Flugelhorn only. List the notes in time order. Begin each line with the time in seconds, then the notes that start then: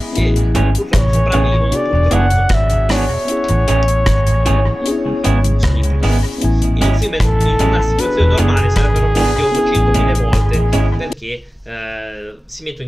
0.98 C#5
1.76 D5
2.13 F#5
2.54 E5
2.92 C#5
7.23 A4
8.01 B4
8.40 G#4